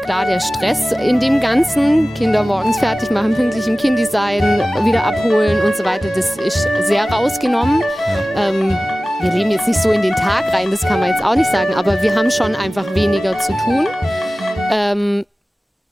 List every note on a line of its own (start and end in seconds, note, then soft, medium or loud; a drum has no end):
0.05 0.26 D2 medium
0.05 4.44 D2 medium
0.05 0.27 A2 medium
0.05 4.44 A2 medium
0.05 0.27 D3 medium
0.05 0.26 A3 medium
0.05 0.25 D4 medium
0.05 0.24 F#4 medium
0.05 0.44 F#5 loud
0.05 0.45 F#5 medium
0.25 0.41 D3 soft
0.25 0.42 A3 soft
0.25 0.44 D4 soft
0.25 0.43 F#4 soft
0.42 0.60 D3 medium
0.42 0.60 A3 medium
0.42 0.60 D4 medium
0.42 0.59 F#4 medium
0.42 0.62 A5 medium
0.60 0.82 D2 medium
0.60 0.82 A2 soft
0.60 0.78 D3 medium
0.60 0.80 A3 medium
0.60 0.81 D4 medium
0.60 0.81 F#4 medium
0.60 0.79 F#5 medium
0.60 0.83 F#5 medium
0.80 0.97 D3 medium
0.80 0.98 A3 medium
0.80 0.97 D4 medium
0.80 0.96 F#4 medium
0.80 0.99 E5 medium
0.80 1.00 E5 medium
0.97 1.15 D3 soft
0.97 1.15 A3 soft
0.97 1.15 D4 soft
0.97 1.15 F#4 soft
0.97 1.16 F#5 medium
0.97 1.08 F#5 medium
1.09 1.17 D5 medium
1.14 1.35 A2 medium
1.14 1.35 E3 medium
1.14 1.36 A3 medium
1.14 1.35 C#4 medium
1.14 1.33 E4 medium
1.14 1.53 E5 loud
1.14 1.54 E5 medium
1.35 1.51 A3 soft
1.35 1.52 C#4 soft
1.35 1.52 E4 soft
1.51 1.69 E3 medium
1.51 1.68 A3 medium
1.51 1.68 C#4 medium
1.51 1.67 E4 medium
1.51 1.70 F#5 loud
1.51 1.69 F#5 medium
1.68 1.90 A2 soft
1.68 1.87 E3 medium
1.68 1.89 A3 medium
1.68 1.89 C#4 medium
1.68 1.89 E4 medium
1.68 1.99 E5 medium
1.68 2.26 E5 medium
1.88 2.06 E3 medium
1.88 2.07 A3 medium
1.88 2.06 C#4 medium
1.88 2.05 E4 medium
2.06 2.23 A3 soft
2.06 2.24 C#4 soft
2.06 2.23 E4 soft
2.23 2.43 D2 medium
2.23 2.44 A2 medium
2.23 2.44 D3 medium
2.23 2.44 A3 medium
2.23 2.43 D4 medium
2.23 2.42 F#4 medium
2.23 2.44 F#5 medium
2.43 2.59 D3 soft
2.43 2.60 A3 soft
2.43 2.61 D4 soft
2.43 2.60 F#4 soft
2.60 2.77 D3 medium
2.60 2.77 A3 medium
2.60 2.76 D4 medium
2.60 2.76 F#4 medium
2.60 2.79 A5 medium
2.60 2.79 A5 loud
2.77 2.98 D2 soft
2.77 2.98 A2 soft
2.77 2.96 D3 medium
2.77 2.97 A3 medium
2.77 2.98 D4 medium
2.77 2.97 F#4 medium
2.77 3.00 F#5 medium
2.97 3.14 D3 medium
2.97 3.15 A3 medium
2.97 3.14 D4 medium
2.97 3.12 F#4 medium
2.97 3.16 D5 medium
3.13 3.31 D3 soft
3.13 3.30 A3 soft
3.13 3.31 D4 soft
3.13 3.31 F#4 soft
3.13 3.33 C#5 medium
3.13 3.32 C#5 medium
3.31 3.51 D2 medium
3.31 3.51 A2 medium
3.31 3.52 D3 medium
3.31 3.52 A3 medium
3.31 3.51 D4 medium
3.31 3.50 F#4 medium
3.31 3.56 D5 medium
3.51 3.67 D3 soft
3.51 3.68 A3 soft
3.51 3.69 D4 soft
3.51 3.68 F#4 soft
3.51 3.59 E5 medium
3.57 3.78 D5 medium
3.57 3.79 D5 medium
3.68 3.85 D3 soft
3.68 3.85 A3 medium
3.68 3.85 D4 medium
3.68 3.84 F#4 medium
3.77 3.82 C#5 medium
3.77 4.04 D5 soft
3.77 4.06 D5 medium
3.85 4.07 D2 medium
3.85 4.06 A2 medium
3.85 4.04 D3 medium
3.85 4.05 A3 medium
3.85 4.06 D4 medium
3.85 4.05 F#4 medium
4.05 4.22 D3 medium
4.05 4.23 A3 medium
4.05 4.22 D4 medium
4.05 4.21 F#4 medium
4.22 4.40 D3 soft
4.22 4.40 A3 soft
4.22 4.40 D4 soft
4.22 4.39 F#4 medium
4.39 4.60 D2 medium
4.39 4.60 A2 medium
4.39 4.60 D3 medium
4.39 4.61 A3 medium
4.39 4.60 D4 medium
4.39 4.59 F#4 medium
4.39 4.62 F#5 medium
4.39 4.58 F#5 loud
4.39 bodhran medium
4.60 4.75 D3 soft
4.60 4.76 A3 soft
4.60 4.77 D4 soft
4.60 4.77 F#4 soft
4.60 4.74 G5 loud
4.60 4.78 G5 medium
4.60 bodhran medium
4.73 4.93 D3 medium
4.73 4.94 A5 loud
4.73 4.78 B5 medium
4.77 4.93 A3 medium
4.77 4.93 D4 medium
4.77 4.92 F#4 medium
4.77 4.95 A5 medium
4.77 bodhran medium
4.93 5.15 D2 medium
4.93 5.14 A2 medium
4.93 5.12 D3 soft
4.93 5.13 A3 medium
4.93 5.14 D4 medium
4.93 5.13 F#4 medium
4.93 5.15 F#5 loud
4.93 5.12 F#5 medium
4.93 bodhran medium
5.13 5.30 D3 medium
5.13 5.31 A3 medium
5.13 5.30 D4 medium
5.13 5.28 F#4 medium
5.13 5.32 E5 medium
5.13 5.30 E5 loud
5.13 bodhran soft
5.30 5.48 D3 soft
5.30 5.47 A3 soft
5.30 5.48 D4 medium
5.30 5.47 F#4 medium
5.30 5.48 D5 loud
5.30 5.49 D5 medium
5.30 bodhran medium
5.47 5.67 A2 medium
5.47 5.68 E3 medium
5.47 5.68 A3 medium
5.47 5.68 C#4 medium
5.47 5.66 E4 medium
5.47 5.80 C#5 loud
5.47 5.67 C#5 medium
5.47 bodhran medium
5.67 5.84 A3 soft
5.67 5.85 C#4 soft
5.67 5.84 E4 medium
5.67 5.85 C#5 medium
5.67 bodhran medium
5.80 6.00 B4 medium
5.80 5.86 C#5 medium
5.84 6.01 E3 medium
5.84 6.01 A3 medium
5.84 6.01 C#4 medium
5.84 6.00 E4 medium
5.84 5.97 B4 loud
5.84 bodhran medium
5.95 6.02 D5 medium
6.00 6.22 A2 medium
6.00 6.19 E3 medium
6.00 6.21 A3 medium
6.00 6.21 C#4 medium
6.00 6.21 E4 medium
6.00 6.36 C#5 loud
6.00 6.35 C#5 medium
6.00 bodhran medium
6.21 6.38 E3 medium
6.21 6.38 A3 medium
6.21 6.38 C#4 medium
6.21 6.36 E4 medium
6.21 bodhran soft
6.37 6.55 A3 soft
6.37 6.55 C#4 soft
6.37 6.54 E4 medium
6.37 6.55 C#5 medium
6.37 6.57 C#5 medium
6.37 bodhran medium
6.54 6.74 D2 medium
6.54 6.75 A2 medium
6.54 6.75 D3 medium
6.54 6.75 A3 medium
6.54 6.75 D4 medium
6.54 6.74 F#4 medium
6.54 6.92 D5 loud
6.54 6.92 D5 medium
6.54 bodhran medium
6.75 6.89 D3 soft
6.75 6.91 A3 soft
6.75 6.92 D4 soft
6.75 6.91 F#4 medium
6.75 bodhran medium
6.90 7.08 D3 medium
6.90 7.07 A3 medium
6.90 7.07 D4 medium
6.90 7.06 F#4 medium
6.90 7.09 E5 loud
6.90 7.07 E5 medium
6.90 bodhran medium
7.07 7.29 D2 medium
7.07 7.29 A2 medium
7.07 7.26 D3 medium
7.07 7.27 A3 medium
7.07 7.28 D4 medium
7.07 7.28 F#4 medium
7.07 7.44 F#5 medium
7.07 7.26 F#5 medium
7.07 bodhran medium
7.27 7.44 D3 medium
7.27 7.45 A3 medium
7.27 7.44 D4 medium
7.27 7.42 F#4 medium
7.27 7.40 F#5 loud
7.27 bodhran soft
7.40 7.61 F#4 soft
7.40 7.46 F#5 soft
7.45 7.61 D3 soft
7.45 7.61 A3 soft
7.45 7.62 D4 medium
7.45 7.60 G5 medium
7.45 7.63 G5 loud
7.45 bodhran medium
7.61 7.81 A2 medium
7.61 7.82 E3 medium
7.61 7.82 A3 medium
7.61 7.81 C#4 medium
7.61 7.79 E4 medium
7.61 7.84 A5 medium
7.61 7.82 A5 loud
7.61 bodhran medium
7.80 7.97 A3 soft
7.80 7.98 C#4 soft
7.80 7.98 E4 soft
7.80 7.97 D5 loud
7.80 8.00 D5 medium
7.80 bodhran medium
7.97 8.14 E3 medium
7.97 8.14 A3 medium
7.97 8.14 C#4 medium
7.97 8.13 E4 medium
7.97 8.16 E5 loud
7.97 8.18 E5 medium
7.97 bodhran soft
8.14 8.36 A2 medium
8.14 8.33 E3 medium
8.14 8.34 A3 medium
8.14 8.35 C#4 medium
8.14 8.35 E4 medium
8.14 8.32 C#5 loud
8.14 8.35 C#5 medium
8.14 bodhran medium
8.31 8.51 E3 medium
8.31 8.49 C#5 medium
8.31 8.36 D5 medium
8.35 8.52 A3 medium
8.35 8.52 C#4 medium
8.35 8.50 E4 medium
8.35 8.71 C#5 medium
8.35 bodhran soft
8.48 8.68 E4 soft
8.48 8.52 B4 medium
8.48 8.63 C#5 medium
8.53 8.69 A3 soft
8.53 8.69 C#4 soft
8.61 8.68 G5 medium
8.61 bodhran medium
8.66 8.88 D2 medium
8.66 8.89 A2 medium
8.66 8.89 D3 medium
8.66 8.89 A3 medium
8.66 8.87 D4 medium
8.66 9.05 F#5 loud
8.66 9.04 F#5 medium
8.66 bodhran medium
8.70 8.86 F#4 medium
8.87 9.03 D3 soft
8.87 9.05 A3 medium
8.87 9.05 D4 soft
8.87 9.05 F#4 soft
8.87 bodhran medium
9.04 9.22 D3 medium
9.04 9.21 A3 medium
9.04 9.21 D4 medium
9.04 9.20 F#4 medium
9.04 9.22 A5 loud
9.04 9.23 A5 medium
9.04 bodhran medium
9.20 9.43 D2 medium
9.20 9.43 A2 medium
9.20 9.40 D3 medium
9.20 9.41 A3 medium
9.20 9.42 D4 medium
9.20 9.42 F#4 medium
9.20 9.42 F#5 loud
9.20 9.43 F#5 medium
9.20 bodhran medium
9.40 9.58 D3 medium
9.40 9.59 A3 medium
9.40 9.58 D4 medium
9.40 9.58 E5 medium
9.40 9.59 E5 medium
9.45 9.57 F#4 medium
9.56 9.75 A3 medium
9.56 9.76 D4 medium
9.56 9.75 F#4 medium
9.56 9.68 F#5 medium
9.56 9.74 F#5 medium
9.56 bodhran medium
9.61 9.75 D3 soft
9.68 9.75 F#5 medium
9.73 9.95 A2 medium
9.73 9.95 E3 medium
9.73 9.95 A3 medium
9.73 9.95 C#4 medium
9.73 9.93 E4 medium
9.73 10.12 E5 loud
9.73 10.14 E5 medium
9.73 bodhran medium
9.94 10.11 A3 soft
9.94 10.12 C#4 soft
9.94 10.12 E4 soft
9.94 bodhran medium
10.11 10.28 E3 medium
10.11 10.28 A3 medium
10.11 10.28 C#4 medium
10.11 10.27 E4 medium
10.11 10.30 F#5 loud
10.11 10.31 F#5 medium
10.11 bodhran medium
10.28 10.50 A2 medium
10.28 10.46 E3 medium
10.28 10.47 A3 medium
10.28 10.48 C#4 medium
10.28 10.48 E4 medium
10.28 10.58 E5 loud
10.28 10.85 E5 medium
10.28 bodhran medium
10.47 10.65 E3 medium
10.47 10.65 A3 medium
10.47 10.65 C#4 medium
10.47 10.63 E4 medium
10.47 bodhran soft
10.64 10.82 A3 soft
10.64 10.82 C#4 soft
10.64 10.81 E4 medium
10.64 bodhran medium
10.81 11.02 D2 medium
10.81 11.02 A2 medium
10.81 11.02 D3 medium
10.81 11.02 A3 medium
10.81 11.01 D4 medium
10.81 11.00 F#4 medium
10.81 10.97 F#5 loud
10.81 10.96 F#5 medium
10.81 bodhran medium
10.95 11.09 G5 medium
11.01 11.17 D3 soft
11.01 11.18 A3 soft
11.01 11.19 D4 soft
11.01 11.18 F#4 medium
11.01 bodhran medium
11.07 11.19 F#5 loud
11.07 11.18 F#5 medium
11.18 11.35 D3 medium
11.18 11.35 A3 medium
11.18 11.34 D4 medium
11.18 11.33 F#4 medium
11.18 bodhran medium
11.35 11.56 D2 medium
11.35 11.56 A2 medium
11.35 11.53 D3 medium
11.35 11.55 A3 medium
11.35 11.55 D4 medium
11.35 11.55 F#4 medium
11.35 11.56 F#5 loud
11.35 11.55 F#5 medium
11.35 bodhran medium
11.55 11.72 D3 medium
11.55 11.72 A3 medium
11.55 11.72 D4 medium
11.55 11.70 F#4 medium
11.55 11.73 D5 medium
11.55 11.87 D5 medium
11.55 bodhran soft
11.71 11.88 D3 soft
11.71 11.89 A3 soft
11.71 11.89 D4 medium
11.71 11.89 F#4 medium
11.71 11.82 C#5 medium
11.71 bodhran soft
11.83 11.90 E5 medium
11.88 12.08 D2 medium
11.88 12.09 A2 medium
11.88 12.09 D3 medium
11.88 12.09 A3 medium
11.88 12.09 D4 medium
11.88 12.07 F#4 medium
11.88 12.62 D5 loud
11.88 12.58 D5 medium
11.88 bodhran medium
12.09 12.24 D3 soft
12.09 12.25 A3 soft
12.09 12.26 D4 soft
12.09 12.25 F#4 soft
12.09 bodhran medium
12.25 12.42 D3 medium
12.25 12.42 A3 medium
12.25 12.42 D4 medium
12.25 12.41 F#4 medium
12.25 bodhran soft
12.42 12.63 D2 medium
12.42 12.63 A2 medium
12.42 12.60 D3 medium
12.42 12.62 A3 medium
12.42 12.62 D4 medium
12.42 12.62 F#4 medium
12.42 bodhran medium
12.61 12.79 D3 medium
12.61 12.79 A3 medium
12.61 12.78 D4 medium
12.61 12.77 F#4 medium
12.61 bodhran soft
12.78 12.95 D3 medium
12.78 12.95 A3 soft
12.78 12.96 D4 medium
12.78 12.95 F#4 soft
12.78 12.94 C#5 medium
12.78 12.99 C#5 medium
12.78 bodhran medium
12.88 bodhran medium
12.95 13.15 D2 medium
12.95 13.15 A2 medium
12.95 13.16 D3 medium
12.95 13.16 A3 medium
12.95 13.15 D4 medium
12.95 13.14 F#4 medium
12.95 13.18 D5 medium
12.95 bodhran medium
13.06 bodhran soft
13.15 13.31 D3 soft
13.15 13.32 A3 soft
13.15 13.33 D4 soft
13.15 13.32 F#4 medium
13.15 13.32 E5 medium
13.15 13.35 E5 medium
13.15 bodhran soft
13.32 13.49 D3 medium
13.32 13.49 A3 medium
13.32 13.48 D4 medium
13.32 13.48 F#4 medium
13.32 13.52 F#5 medium
13.32 13.50 F#5 medium
13.32 bodhran medium
13.40 bodhran medium
13.49 13.70 D2 medium
13.49 13.70 A2 medium
13.49 13.68 D3 medium
13.49 13.69 A3 medium
13.49 13.69 D4 medium
13.49 13.69 F#4 medium
13.49 13.89 A5 medium
13.49 13.72 A5 loud
13.49 bodhran medium
13.69 13.85 D3 medium
13.69 13.86 A3 medium
13.69 13.85 D4 medium
13.69 13.84 F#4 medium
13.69 13.89 G5 medium
13.69 bodhran soft
13.85 14.02 D3 soft
13.85 14.02 A3 soft
13.85 14.03 D4 soft
13.85 14.02 F#4 medium
13.85 14.06 F#5 medium
13.85 14.05 F#5 medium
13.85 bodhran medium
13.94 bodhran medium
14.02 14.22 F#3 medium
14.02 14.22 A3 medium
14.02 14.22 C#4 medium
14.02 14.20 F#4 medium
14.02 14.39 E5 medium
14.02 bodhran medium
14.12 bodhran soft
14.22 14.38 A3 soft
14.22 14.39 C#4 soft
14.22 14.38 F#4 soft
14.22 bodhran medium
14.38 14.55 F#3 medium
14.38 14.55 A3 medium
14.38 14.54 C#4 medium
14.38 14.54 F#4 medium
14.38 14.55 E5 medium
14.38 bodhran medium
14.47 bodhran medium
14.55 14.71 F#3 medium
14.55 14.71 A3 medium
14.55 14.71 C#4 medium
14.55 14.71 F#4 medium
14.55 14.71 F#5 medium
14.55 14.71 F#5 loud
14.55 bodhran medium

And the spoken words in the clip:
Klar, der Stress in dem Ganzen, Kinder morgens fertig machen, pünktlich im Kind sein, wieder abholen und so weiter, das ist sehr rausgenommen. Ja. Ähm, wir leben jetzt nicht so in den Tag rein, das kann man jetzt auch nicht sagen, aber wir haben schon einfach weniger zu tun. Ähm,